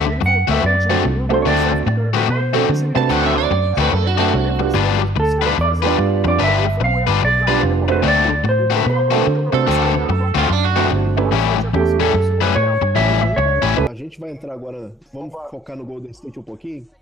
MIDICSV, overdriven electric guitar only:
0, 0, Header, 1, 3, 480
1, 0, Start_track
1, 0, Tempo, 410959
1, 1703, Time_signature, 4, 2, 24, 8
1, 16200, End_track
2, 0, Start_track
2, 0, Title_t, "Overdriven electric guitar"
2, 0, Program_c, 0, 29
2, 554, Note_on_c, 0, 66, 104
2, 564, Note_on_c, 0, 60, 86
2, 571, Note_on_c, 0, 50, 80
2, 571, Note_on_c, 0, 57, 96
2, 726, Note_off_c, 0, 50, 0
2, 729, Note_off_c, 0, 57, 0
2, 734, Note_off_c, 0, 60, 0
2, 734, Note_off_c, 0, 66, 0
2, 1049, Note_on_c, 0, 66, 86
2, 1051, Note_on_c, 0, 60, 79
2, 1060, Note_on_c, 0, 50, 76
2, 1060, Note_on_c, 0, 57, 82
2, 1205, Note_off_c, 0, 50, 0
2, 1209, Note_off_c, 0, 57, 0
2, 1212, Note_off_c, 0, 60, 0
2, 1212, Note_off_c, 0, 66, 0
2, 1698, Note_on_c, 0, 50, 71
2, 1703, Note_on_c, 0, 57, 80
2, 1704, Note_on_c, 0, 60, 80
2, 1715, Note_on_c, 0, 66, 88
2, 1998, Note_off_c, 0, 66, 0
2, 2007, Note_off_c, 0, 60, 0
2, 2008, Note_off_c, 0, 50, 0
2, 2008, Note_off_c, 0, 57, 0
2, 2495, Note_on_c, 0, 66, 105
2, 2505, Note_on_c, 0, 60, 93
2, 2506, Note_on_c, 0, 57, 89
2, 2512, Note_on_c, 0, 50, 85
2, 2652, Note_off_c, 0, 50, 0
2, 2652, Note_off_c, 0, 57, 0
2, 2654, Note_off_c, 0, 60, 0
2, 2662, Note_off_c, 0, 66, 0
2, 2964, Note_on_c, 0, 66, 103
2, 2968, Note_on_c, 0, 60, 96
2, 2975, Note_on_c, 0, 57, 91
2, 2983, Note_on_c, 0, 50, 77
2, 3135, Note_off_c, 0, 50, 0
2, 3135, Note_off_c, 0, 57, 0
2, 3141, Note_off_c, 0, 66, 0
2, 3143, Note_off_c, 0, 60, 0
2, 3616, Note_on_c, 0, 50, 79
2, 3623, Note_on_c, 0, 57, 83
2, 3626, Note_on_c, 0, 60, 76
2, 3629, Note_on_c, 0, 66, 86
2, 3903, Note_off_c, 0, 66, 0
2, 3907, Note_off_c, 0, 60, 0
2, 3908, Note_off_c, 0, 57, 0
2, 3929, Note_off_c, 0, 50, 0
2, 4411, Note_on_c, 0, 66, 108
2, 4413, Note_on_c, 0, 60, 94
2, 4415, Note_on_c, 0, 57, 88
2, 4425, Note_on_c, 0, 50, 82
2, 4574, Note_off_c, 0, 50, 0
2, 4577, Note_off_c, 0, 60, 0
2, 4578, Note_off_c, 0, 57, 0
2, 4581, Note_off_c, 0, 66, 0
2, 4876, Note_on_c, 0, 66, 86
2, 4880, Note_on_c, 0, 60, 81
2, 4888, Note_on_c, 0, 57, 87
2, 4895, Note_on_c, 0, 50, 76
2, 5051, Note_off_c, 0, 50, 0
2, 5051, Note_off_c, 0, 57, 0
2, 5051, Note_off_c, 0, 60, 0
2, 5059, Note_off_c, 0, 66, 0
2, 5537, Note_on_c, 0, 55, 72
2, 5547, Note_on_c, 0, 62, 84
2, 5548, Note_on_c, 0, 65, 77
2, 5550, Note_on_c, 0, 71, 75
2, 5845, Note_off_c, 0, 71, 0
2, 5850, Note_off_c, 0, 55, 0
2, 5850, Note_off_c, 0, 65, 0
2, 5853, Note_off_c, 0, 62, 0
2, 6324, Note_on_c, 0, 71, 90
2, 6329, Note_on_c, 0, 65, 88
2, 6335, Note_on_c, 0, 62, 85
2, 6339, Note_on_c, 0, 55, 77
2, 6492, Note_off_c, 0, 55, 0
2, 6494, Note_off_c, 0, 62, 0
2, 6500, Note_off_c, 0, 71, 0
2, 6502, Note_off_c, 0, 65, 0
2, 6801, Note_on_c, 0, 71, 94
2, 6808, Note_on_c, 0, 65, 89
2, 6817, Note_on_c, 0, 62, 77
2, 6822, Note_on_c, 0, 55, 78
2, 6973, Note_off_c, 0, 55, 0
2, 6975, Note_off_c, 0, 62, 0
2, 6977, Note_off_c, 0, 65, 0
2, 6982, Note_off_c, 0, 71, 0
2, 7461, Note_on_c, 0, 55, 65
2, 7467, Note_on_c, 0, 62, 74
2, 7470, Note_on_c, 0, 65, 80
2, 7476, Note_on_c, 0, 71, 89
2, 7758, Note_off_c, 0, 71, 0
2, 7763, Note_off_c, 0, 65, 0
2, 7766, Note_off_c, 0, 62, 0
2, 7773, Note_off_c, 0, 55, 0
2, 8256, Note_on_c, 0, 71, 102
2, 8261, Note_on_c, 0, 65, 98
2, 8266, Note_on_c, 0, 55, 82
2, 8266, Note_on_c, 0, 62, 81
2, 8422, Note_off_c, 0, 55, 0
2, 8426, Note_off_c, 0, 62, 0
2, 8430, Note_off_c, 0, 71, 0
2, 8432, Note_off_c, 0, 65, 0
2, 8730, Note_on_c, 0, 71, 90
2, 8739, Note_on_c, 0, 65, 92
2, 8746, Note_on_c, 0, 62, 80
2, 8748, Note_on_c, 0, 55, 80
2, 8891, Note_off_c, 0, 55, 0
2, 8896, Note_off_c, 0, 62, 0
2, 8898, Note_off_c, 0, 71, 0
2, 8901, Note_off_c, 0, 65, 0
2, 9373, Note_on_c, 0, 50, 71
2, 9379, Note_on_c, 0, 57, 81
2, 9381, Note_on_c, 0, 60, 83
2, 9384, Note_on_c, 0, 66, 95
2, 9672, Note_off_c, 0, 66, 0
2, 9676, Note_off_c, 0, 60, 0
2, 9685, Note_off_c, 0, 57, 0
2, 9689, Note_off_c, 0, 50, 0
2, 10164, Note_on_c, 0, 66, 98
2, 10173, Note_on_c, 0, 60, 102
2, 10177, Note_on_c, 0, 57, 90
2, 10182, Note_on_c, 0, 50, 85
2, 10331, Note_off_c, 0, 50, 0
2, 10332, Note_off_c, 0, 57, 0
2, 10334, Note_off_c, 0, 60, 0
2, 10338, Note_off_c, 0, 66, 0
2, 10636, Note_on_c, 0, 66, 101
2, 10639, Note_on_c, 0, 60, 81
2, 10643, Note_on_c, 0, 57, 81
2, 10651, Note_on_c, 0, 50, 72
2, 10800, Note_off_c, 0, 50, 0
2, 10807, Note_off_c, 0, 57, 0
2, 10810, Note_off_c, 0, 60, 0
2, 10816, Note_off_c, 0, 66, 0
2, 11293, Note_on_c, 0, 50, 77
2, 11293, Note_on_c, 0, 57, 82
2, 11300, Note_on_c, 0, 60, 83
2, 11306, Note_on_c, 0, 66, 82
2, 11597, Note_off_c, 0, 66, 0
2, 11600, Note_off_c, 0, 60, 0
2, 11603, Note_off_c, 0, 57, 0
2, 11609, Note_off_c, 0, 50, 0
2, 12082, Note_on_c, 0, 66, 105
2, 12086, Note_on_c, 0, 60, 98
2, 12091, Note_on_c, 0, 57, 91
2, 12096, Note_on_c, 0, 50, 73
2, 12244, Note_off_c, 0, 50, 0
2, 12248, Note_off_c, 0, 57, 0
2, 12249, Note_off_c, 0, 60, 0
2, 12254, Note_off_c, 0, 66, 0
2, 12566, Note_on_c, 0, 66, 90
2, 12573, Note_on_c, 0, 60, 87
2, 12579, Note_on_c, 0, 57, 78
2, 12580, Note_on_c, 0, 50, 81
2, 12735, Note_off_c, 0, 57, 0
2, 12737, Note_off_c, 0, 50, 0
2, 12740, Note_off_c, 0, 66, 0
2, 12742, Note_off_c, 0, 60, 0
2, 13215, Note_on_c, 0, 45, 75
2, 13223, Note_on_c, 0, 55, 83
2, 13227, Note_on_c, 0, 61, 81
2, 13230, Note_on_c, 0, 64, 92
2, 13517, Note_off_c, 0, 64, 0
2, 13529, Note_off_c, 0, 45, 0
2, 13529, Note_off_c, 0, 61, 0
2, 13530, Note_off_c, 0, 55, 0
2, 14013, Note_on_c, 0, 64, 99
2, 14016, Note_on_c, 0, 61, 92
2, 14023, Note_on_c, 0, 55, 86
2, 14024, Note_on_c, 0, 45, 86
2, 14170, Note_off_c, 0, 45, 0
2, 14171, Note_off_c, 0, 55, 0
2, 14173, Note_off_c, 0, 61, 0
2, 14176, Note_off_c, 0, 64, 0
2, 14493, Note_on_c, 0, 64, 98
2, 14498, Note_on_c, 0, 61, 89
2, 14501, Note_on_c, 0, 55, 85
2, 14507, Note_on_c, 0, 45, 68
2, 14651, Note_off_c, 0, 45, 0
2, 14654, Note_off_c, 0, 61, 0
2, 14655, Note_off_c, 0, 55, 0
2, 14658, Note_off_c, 0, 64, 0
2, 15129, Note_on_c, 0, 45, 72
2, 15136, Note_on_c, 0, 55, 73
2, 15140, Note_on_c, 0, 61, 82
2, 15146, Note_on_c, 0, 64, 75
2, 15431, Note_off_c, 0, 64, 0
2, 15436, Note_off_c, 0, 61, 0
2, 15439, Note_off_c, 0, 55, 0
2, 15444, Note_off_c, 0, 45, 0
2, 15909, Note_on_c, 0, 64, 113
2, 15913, Note_on_c, 0, 61, 96
2, 15919, Note_on_c, 0, 45, 81
2, 15920, Note_on_c, 0, 55, 83
2, 16072, Note_off_c, 0, 55, 0
2, 16074, Note_off_c, 0, 45, 0
2, 16083, Note_off_c, 0, 64, 0
2, 16084, Note_off_c, 0, 61, 0
2, 16200, End_track
3, 0, Start_track
3, 0, Title_t, "Muted overdriven electric guitar strokes"
3, 77, Note_on_c, 9, 29, 49
3, 194, Note_off_c, 9, 29, 0
3, 241, Note_on_c, 9, 29, 48
3, 358, Note_off_c, 9, 29, 0
3, 740, Note_on_c, 9, 29, 46
3, 857, Note_off_c, 9, 29, 0
3, 1219, Note_on_c, 9, 29, 46
3, 1336, Note_off_c, 9, 29, 0
3, 1522, Note_on_c, 9, 29, 45
3, 1639, Note_off_c, 9, 29, 0
3, 2012, Note_on_c, 9, 29, 53
3, 2129, Note_off_c, 9, 29, 0
3, 2182, Note_on_c, 9, 29, 48
3, 2299, Note_off_c, 9, 29, 0
3, 2666, Note_on_c, 9, 29, 45
3, 2783, Note_off_c, 9, 29, 0
3, 3149, Note_on_c, 9, 29, 46
3, 3265, Note_off_c, 9, 29, 0
3, 3450, Note_on_c, 9, 29, 49
3, 3567, Note_off_c, 9, 29, 0
3, 3917, Note_on_c, 9, 29, 45
3, 4034, Note_off_c, 9, 29, 0
3, 4100, Note_on_c, 9, 29, 46
3, 4217, Note_off_c, 9, 29, 0
3, 4588, Note_on_c, 9, 29, 44
3, 4704, Note_off_c, 9, 29, 0
3, 5065, Note_on_c, 9, 29, 43
3, 5181, Note_off_c, 9, 29, 0
3, 5366, Note_on_c, 9, 29, 51
3, 5483, Note_off_c, 9, 29, 0
3, 5859, Note_on_c, 9, 29, 44
3, 5976, Note_off_c, 9, 29, 0
3, 6024, Note_on_c, 9, 29, 48
3, 6141, Note_off_c, 9, 29, 0
3, 6506, Note_on_c, 9, 29, 47
3, 6623, Note_off_c, 9, 29, 0
3, 6987, Note_on_c, 9, 29, 40
3, 7104, Note_off_c, 9, 29, 0
3, 7293, Note_on_c, 9, 29, 49
3, 7410, Note_off_c, 9, 29, 0
3, 7772, Note_on_c, 9, 29, 52
3, 7888, Note_off_c, 9, 29, 0
3, 7946, Note_on_c, 9, 29, 48
3, 8063, Note_off_c, 9, 29, 0
3, 8436, Note_on_c, 9, 29, 45
3, 8552, Note_off_c, 9, 29, 0
3, 8905, Note_on_c, 9, 29, 50
3, 9022, Note_off_c, 9, 29, 0
3, 9208, Note_on_c, 9, 29, 51
3, 9325, Note_off_c, 9, 29, 0
3, 9686, Note_on_c, 9, 29, 54
3, 9803, Note_off_c, 9, 29, 0
3, 9857, Note_on_c, 9, 29, 50
3, 9974, Note_off_c, 9, 29, 0
3, 10345, Note_on_c, 9, 29, 46
3, 10462, Note_off_c, 9, 29, 0
3, 10814, Note_on_c, 9, 29, 43
3, 10931, Note_off_c, 9, 29, 0
3, 11125, Note_on_c, 9, 29, 58
3, 11242, Note_off_c, 9, 29, 0
3, 11611, Note_on_c, 9, 29, 50
3, 11728, Note_off_c, 9, 29, 0
3, 11785, Note_on_c, 9, 29, 45
3, 11902, Note_off_c, 9, 29, 0
3, 12258, Note_on_c, 9, 29, 48
3, 12375, Note_off_c, 9, 29, 0
3, 12749, Note_on_c, 9, 29, 44
3, 12866, Note_off_c, 9, 29, 0
3, 13054, Note_on_c, 9, 29, 46
3, 13171, Note_off_c, 9, 29, 0
3, 13531, Note_on_c, 9, 29, 51
3, 13648, Note_off_c, 9, 29, 0
3, 13707, Note_on_c, 9, 29, 40
3, 13824, Note_off_c, 9, 29, 0
3, 14184, Note_on_c, 9, 29, 48
3, 14301, Note_off_c, 9, 29, 0
3, 14665, Note_on_c, 9, 29, 47
3, 14782, Note_off_c, 9, 29, 0
3, 14969, Note_on_c, 9, 29, 50
3, 15085, Note_off_c, 9, 29, 0
3, 15446, Note_on_c, 9, 29, 52
3, 15562, Note_off_c, 9, 29, 0
3, 15625, Note_on_c, 9, 29, 44
3, 15741, Note_off_c, 9, 29, 0
3, 16087, Note_on_c, 9, 29, 44
3, 16200, Note_off_c, 9, 29, 0
3, 16200, End_track
0, 0, End_of_file